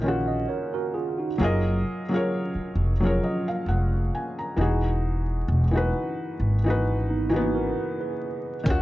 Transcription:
Already playing: upright bass A#1, felt piano C#4 F4 G#4
0.00 felt piano D#3 C#4
0.06 felt piano F4 F#4
0.28 tine electric piano D#5
0.49 tine electric piano A#4 C#5
0.74 tine electric piano F#4 A#4
0.94 tine electric piano F4 G#4
1.18 tine electric piano D#4 F#4
1.38 upright bass F#1, felt piano F#3 F4 G#4
1.43 felt piano A#4 D#5
2.09 felt piano F#3 F4 G#4
2.14 felt piano A#4 C#5
2.55 muted upright bass stroke
2.75 upright bass F1
3.00 felt piano F3 F#3 G#4
3.05 felt piano A#4 C#5
3.24 felt piano D#5
3.48 felt piano F5
3.66 upright bass F1, felt piano F#5
4.15 felt piano G#5
4.39 felt piano A#5
4.56 upright bass E1, felt piano E3 D#4
4.61 felt piano F#4 G#4
5.48 upright bass E1
5.71 felt piano E3 D#4
5.76 felt piano F#4 B4
6.40 upright bass G#1
6.64 felt piano E3 D#4 F#4
6.70 felt piano B4
7.10 tine electric piano B3 D#4
7.29 felt piano E3 D#4, tine electric piano D#4 F#4
7.34 felt piano B3 F#4
7.55 tine electric piano F#4 A#4
8.01 tine electric piano G#4 B4
8.64 upright bass D#2, felt piano D#3 C#4, kick, closed hi-hat
8.68 felt piano F4 F#4

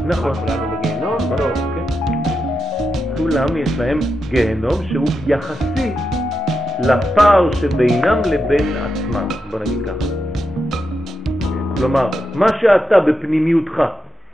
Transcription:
Already playing: fingered electric bass F2, tine electric piano F#3 C#4 F4 C5 C#5 F5
0.12 fingered electric bass E2, tine electric piano G#3 D#4 F#4 D#5, kick, closed hi-hat
0.33 snare
0.37 tine electric piano F#5
0.47 horn section E3 E4, clean electric guitar C#4, kick, closed hi-hat
0.61 tine electric piano E5
0.84 tine electric piano D#5, snare, closed hi-hat
1.01 horn section D#3 D#4
1.19 fingered electric bass F#2, clean electric guitar B3, closed hi-hat
1.31 tine electric piano E5
1.37 horn section C#3 C#4, kick, snare
1.54 fingered electric bass D#2, tine electric piano F#3 C#4 F4 F5, clean electric guitar C#4, closed hi-hat
1.88 fingered electric bass D#2, muted clean electric guitar stroke, kick, closed hi-hat
2.01 tine electric piano G#5
2.07 fingered electric bass D#3, clean electric guitar A#3, kick
2.24 fingered electric bass D#2, tine electric piano F#5, snare, closed hi-hat
2.44 clean electric guitar C#4
2.48 tine electric piano D#5
2.59 muted clean electric guitar stroke, open hi-hat
2.72 tine electric piano C#5
2.79 fingered electric bass A1, clean electric guitar D#4, closed hi-hat
2.94 fingered electric bass G#1, tine electric piano A#3 C4 F#4 C5, kick, closed hi-hat
3.15 snare
3.31 clean electric guitar C4, closed hi-hat
3.48 kick
3.66 fingered electric bass A#1, tine electric piano G#3 B3 D4, snare, closed hi-hat
4.00 fingered electric bass B1, clean electric guitar A#3, closed hi-hat
4.21 snare
4.35 fingered electric bass D#2, tine electric piano F#3 C#4 F4, clean electric guitar C#4, kick, closed hi-hat
4.70 fingered electric bass D#2, muted clean electric guitar stroke, kick, closed hi-hat
4.91 fingered electric bass D#3, clean electric guitar A#3
5.06 fingered electric bass D#2, snare, closed hi-hat
5.27 clean electric guitar C#4
5.42 tine electric piano C#5, muted clean electric guitar stroke, open hi-hat
5.60 fingered electric bass F2, clean electric guitar D#4, tine electric piano F5, kick, closed hi-hat
5.76 fingered electric bass E2, tine electric piano G#3 D#4 F#4 F#5, kick, closed hi-hat
5.96 tine electric piano G#5, snare
6.12 clean electric guitar B3, tine electric piano F#5, kick, closed hi-hat
6.31 tine electric piano E5, closed hi-hat
6.47 tine electric piano D#5, snare, closed hi-hat
6.66 snare
6.83 fingered electric bass F#2, clean electric guitar A#3, tine electric piano C#5, closed hi-hat
7.02 tine electric piano B4, kick, snare
7.19 fingered electric bass D#2, tine electric piano F#3 C#4 F4 A#4, clean electric guitar C#4, closed hi-hat
7.39 tine electric piano C5
7.53 fingered electric bass D#2, tine electric piano C#5, muted clean electric guitar stroke, kick, closed hi-hat
7.71 fingered electric bass D#3, clean electric guitar C#4, tine electric piano D#5, kick
7.88 tine electric piano F5, snare, closed hi-hat
8.09 fingered electric bass D#2, clean electric guitar D#4, tine electric piano D#5
8.24 fingered electric bass A1, muted clean electric guitar stroke, closed hi-hat
8.44 clean electric guitar F#4
8.58 fingered electric bass G#1, tine electric piano G#3 C4 D#4 F#4, kick, crash
8.63 tine electric piano A#4
8.95 clean electric guitar C4, closed hi-hat
9.12 tine electric piano G#3 C4 D#4 F#4, kick, closed hi-hat
9.17 tine electric piano A#4
9.30 fingered electric bass F#1, cross-stick, closed hi-hat
9.50 cross-stick
9.64 fingered electric bass A#1, tine electric piano G#3 C#4 F4 F#4, clean electric guitar A#3, closed hi-hat
9.69 tine electric piano A#4
9.86 cross-stick
9.99 fingered electric bass D#2, tine electric piano F#3 C#4 D#4 F4, clean electric guitar C#4, kick, closed hi-hat
10.04 tine electric piano A4
10.10 tine electric piano A#4
10.35 fingered electric bass D#2, muted clean electric guitar stroke, kick, closed hi-hat
10.56 fingered electric bass D#3, clean electric guitar A#3
10.71 fingered electric bass D#2, cross-stick, closed hi-hat
10.91 clean electric guitar C#4
11.07 muted clean electric guitar stroke, closed hi-hat
11.26 fingered electric bass F2, clean electric guitar D#4, kick
11.40 fingered electric bass E2, tine electric piano F#3 B3 D#4 E4, kick, closed hi-hat
11.44 tine electric piano G#4
11.77 clean electric guitar C#4, kick, closed hi-hat
11.96 closed hi-hat
12.12 cross-stick, closed hi-hat
12.32 cross-stick
12.46 tine electric piano F#3 B3, clean electric guitar B3, closed hi-hat

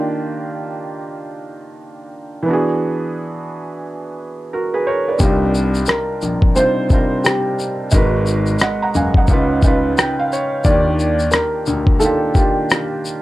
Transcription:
Already playing: felt piano D#3 A#3 D4 F4 G4
2.43 felt piano E3 B3
2.48 felt piano D4 F#4
2.53 felt piano G#4
4.53 felt piano F#4 A#4
4.74 felt piano G#4 B4
4.87 felt piano A#4 C#5
5.08 felt piano B4 D5
5.18 grand piano C2, felt piano C3 G3 D4 D#4 F4, upright piano G4, kick, shaker
5.23 felt piano A#4
5.55 shaker
5.74 shaker
5.86 upright piano A#4, cross-stick, shaker
6.22 grand piano A#1, shaker
6.42 kick
6.55 felt piano C3 G3 D4 D#4, upright piano C5, shaker
6.59 felt piano F4 C5
6.89 felt piano C3 G3 D4 D#4 F4, kick, shaker
6.94 felt piano A#4
7.24 upright piano G4, cross-stick, shaker
7.59 shaker
7.91 grand piano G#1, felt piano G#3 D#4 F#4 A#4, kick, shaker
7.96 felt piano B4
8.26 shaker
8.46 shaker
8.59 felt piano D#5 F#5, cross-stick, shaker
8.82 felt piano F#5 A#5
8.95 grand piano F#1, felt piano F5 G#5, shaker
9.14 felt piano D#5 F#5, kick
9.28 grand piano C#2, felt piano C#3 C#4 D#4 F4, kick, shaker
9.33 felt piano B4
9.62 felt piano C#3 C#4 D#4 F4, kick, shaker
9.67 felt piano B4
9.98 felt piano G5, cross-stick, shaker
10.19 felt piano F5
10.32 felt piano C#5, shaker
10.64 grand piano D#2, felt piano D#3 A#3 D4 F4, upright piano D5, kick, shaker
10.69 felt piano G4
10.99 shaker
11.19 shaker
11.31 upright piano A#4, cross-stick, shaker
11.66 grand piano D2, shaker
11.87 kick
12.00 felt piano D#3 A#3 D4, upright piano A4, shaker
12.04 felt piano F4 G4
12.34 felt piano D#3 A#3 D4, upright piano G4, kick, shaker
12.38 felt piano F4 G4
12.70 cross-stick, shaker
13.05 shaker

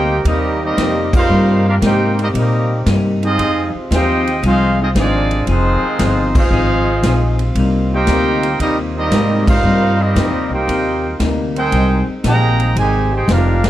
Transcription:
Already playing: upright bass D2, hollow-body jazz guitar C3 G3 A#3 D#4, saxophone section C3 A#3 C4 G4, trombone section A#3 D#4 G4, trumpet section D#4 A#4 C5 G5
0.25 upright bass D#2, hollow-body jazz guitar C3 G3 A#3 D#4, trombone section G3 A#3 D#4, trumpet section C4 G4 A#4 D#5, kick, ride
0.62 trombone section G3 A#3 D#4, trumpet section C4 G4 A#4 D#5
0.77 upright bass F2, hollow-body jazz guitar C3 G3 A#3 D#4, kick, snare, hi-hat pedal, ride
1.13 trombone section G3 A#3 F4, trumpet section D#4 A#4 C5 F5, kick, crash
1.29 upright bass G2, hollow-body jazz guitar C3 G3 A#3 D#4
1.67 trumpet section D4 G4 A#4 F5, trombone section F4
1.81 upright bass G#2, hollow-body jazz guitar C3 G3 A#3 D#4, trombone section A#3 D#4 G4, kick, snare, hi-hat pedal, ride
1.85 trumpet section D#4 A#4 C5 G5
2.19 trombone section G3 A#3 D#4, trumpet section C4 G4 A#4 D#5, ride
2.34 upright bass A#2, hollow-body jazz guitar C3 G3 A#3 D#4, trombone section G3 A#3 D#4, kick, ride
2.38 trumpet section C4 G4 A#4 D#5
2.86 upright bass G2, hollow-body jazz guitar C3 G3 A#3 D#4, kick, snare, hi-hat pedal, ride
3.23 trombone section G#3 C4 D#4, trumpet section C4 F4 G#4 D#5, ride
3.38 upright bass F2, hollow-body jazz guitar F3 C4 D#4 G#4, saxophone section G#3 F4, kick, ride
3.74 muted upright bass stroke
3.91 upright bass D#2, hollow-body jazz guitar F3 C4 D#4 G#4, trombone section C4 D#4 G4, trumpet section F4 C5 D#5 G5, kick, snare, hi-hat pedal, ride
4.27 ride
4.43 upright bass C2, hollow-body jazz guitar F3 C4 D#4 G#4, trombone section G#3 C4 F4, trumpet section D#4 G#4, kick, ride
4.47 trumpet section C5 F5
4.81 trombone section G#3 C4 D#4, trumpet section C4 F4 G#4 D#5
4.95 upright bass G#1, trombone section D#3 G#3 D4, hollow-body jazz guitar F3 C4 D#4 G#4, trumpet section C4 F4 G#4 D5, kick, snare, hi-hat pedal, ride
5.31 ride
5.46 upright bass F1, trombone section D#3 G#3 C4, hollow-body jazz guitar F3 C4 D#4 G#4, trumpet section G#3 D#4 F4 C5, saxophone section F4, kick, ride
5.82 muted upright bass stroke
5.99 upright bass G1, hollow-body jazz guitar F3 C4 D#4 G#4, kick, snare, hi-hat pedal, ride
6.35 trombone section G#3 C4 F4, trumpet section D#4 G#4 C5 F5, kick, crash
6.50 upright bass G#1, hollow-body jazz guitar F3 C4 D#4 G#4
7.03 upright bass A#1, hollow-body jazz guitar F3 C4 D#4 G#4, kick, snare, hi-hat pedal, ride
7.39 ride
7.55 upright bass C2, hollow-body jazz guitar C3 G3 A#3 D#4, saxophone section A#3 D#4, kick, ride
7.93 trombone section A#3 D#4 G4, trumpet section D#4 A#4 C5 G5
8.07 upright bass D2, hollow-body jazz guitar C3 G3 A#3 D#4, kick, snare, hi-hat pedal, ride
8.43 ride
8.59 upright bass D#2, hollow-body jazz guitar C3 G3 A#3 D#4, trombone section G3 A#3 D#4, trumpet section C4 G4 A#4 D#5, kick, ride
8.97 trombone section G3 A#3 D#4, trumpet section C4 G4 A#4 D#5
9.11 upright bass G#2, hollow-body jazz guitar C3 G3 A#3 D#4, kick, snare, hi-hat pedal, ride
9.47 trombone section G3 A#3 F4, trumpet section D#4 A#4 C5 F5, kick, crash
9.63 upright bass G2, hollow-body jazz guitar C3 G3 A#3 D#4, saxophone section F4
10.00 trombone section G3 A#3 D#4, trumpet section C4 G4 A#4 D#5
10.14 upright bass F2, hollow-body jazz guitar C3 G3 A#3 D#4, kick, snare, hi-hat pedal, ride
10.32 upright bass D#2
10.50 upright bass C2, trombone section A#3 D#4 G4, trumpet section D#4 A#4 C5 G5
10.67 upright bass D#2, hollow-body jazz guitar C3 G3 A#3 D#4, kick, ride
11.19 upright bass D2, hollow-body jazz guitar C3 G3 A#3 D#4, kick, snare, hi-hat pedal, ride
11.56 trombone section C4 D#4 A#4, trumpet section D#4 G#4 C5 G5, ride
11.71 upright bass C2, hollow-body jazz guitar G#2 G3 C4 D#4, saxophone section G#3 C4, kick, ride
12.23 upright bass A#1, hollow-body jazz guitar G#2 G3 C4 D#4, trombone section D#3 G#3 A#3, trumpet section G#4 D#5 G5 A#5, kick, snare, hi-hat pedal, ride
12.60 ride
12.75 upright bass G#1, hollow-body jazz guitar G#2 G3 C4 D#4, trombone section C3 D#3 G#3, trumpet section D#4 C5 G#5, kick, ride
12.79 trumpet section G4
13.12 trombone section C4 D#4 G4, trumpet section D#4 G#4 C5 G5
13.27 upright bass F1, hollow-body jazz guitar G#2 G3 C4 D#4, trombone section F4, kick, snare, hi-hat pedal, ride
13.32 trumpet section D4 G4 A#4 F5
13.64 trombone section B3 D4 G4, snare, ride

